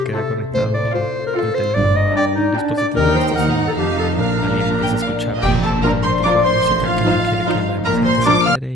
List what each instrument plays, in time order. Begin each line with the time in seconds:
Already playing: harp C3 C4 A4 C5 E5
0.14 viola section E4, clarinet A4, harp E5, violin section A5 C6
0.36 harp C5
0.54 double bass section A1, cello section A2, harp A2, clarinet C5
0.74 harp C4, clarinet D5
0.94 viola section F4, harp A4, clarinet C5, violin section F5 C6
1.16 harp C5
1.27 clarinet A#4
1.35 viola section F4, clarinet A4, violin section F5 C6, harp F5
1.55 clarinet C5, harp C5
1.74 double bass section G1, cello section G2, harp G2, clarinet D5
1.96 harp A#3, clarinet D#5
2.15 viola section D4, harp A#4, clarinet D5, violin section G5 A#5
2.35 harp D4, clarinet D#4
2.55 viola section D4, clarinet D4, harp D5, violin section G5 A#5
2.77 harp A#4, clarinet D5
2.95 cello section D#2, double bass section D#2, harp D#3, viola section D#4, clarinet A#4, violin section G5 A#5
3.16 harp D#4 G4, clarinet C5
3.35 cello section D#2, double bass section D#2, harp D#3, viola section D#4, clarinet A#4, violin section F#5 A#5
3.58 harp D#4 F#4
3.67 clarinet A4
3.76 double bass section F1, cello section F2, harp F3, viola section D#4, clarinet G4, violin section F5 A5
3.98 harp D#4 F4, clarinet A4
4.18 double bass section A#1, cello section A#2, harp A#2, viola section D4, clarinet A#4, violin section F5 A#5
4.40 harp A#3
4.60 harp F4, violin section F5
4.81 harp A#4, violin section G5
5.01 harp D5, violin section F5
5.22 harp A#4
5.33 violin section D#5
5.42 double bass section A#1, cello section A#2, harp A#2, oboe G4, clarinet G4, violin section G5, flute G5, concert bass drum, crash
5.53 harp F3
5.63 harp A#3, oboe A4, clarinet A4, violin section A5, flute A5
5.74 harp D4
5.81 french horn section F3 D4, viola section F3 D4, violin section F4 A#4 A#5, harp F4, oboe A#4, clarinet A#4
5.86 flute A#5
5.94 harp A#4
6.03 oboe C5, clarinet C5, harp D5, violin section C6, flute C6
6.14 harp F5
6.23 french horn section F3 D4, viola section F3 D4, violin section F4 A#4 D6, oboe D5, harp D5, clarinet D5, flute D6
6.35 harp F4
6.43 harp D4, oboe C5, clarinet C5, violin section C6, flute C6
6.55 harp F3
6.64 double bass section A1, cello section A2, harp A2
6.75 harp A3
6.84 harp C4, oboe F4, clarinet F4, violin section F5, flute F5
6.95 harp D#4
7.05 french horn section F3 D#4, viola section F3 D#4, harp F4, violin section F4 C5
7.15 harp C5
7.26 harp D#5
7.36 harp F5
7.46 french horn section F3 D#4, viola section F3 D#4, violin section F4 C5, harp D#5
7.57 harp F4
7.67 harp D#4
7.77 harp A3
7.84 double bass section A#1, cello section A#2, harp A#2, oboe A#4, clarinet A#4, violin section A#5, flute A#5
7.97 harp F3
8.04 harp A#3, clarinet C5, oboe C5, violin section C6, flute C6
8.18 harp D4
8.24 viola section F3 D4, french horn section F3 D4, violin section F4 A#4 D6, harp F4, clarinet D5, oboe D5, flute D6
8.37 harp A#4
8.45 harp D5, oboe F5, clarinet F5, violin section F6, flute F6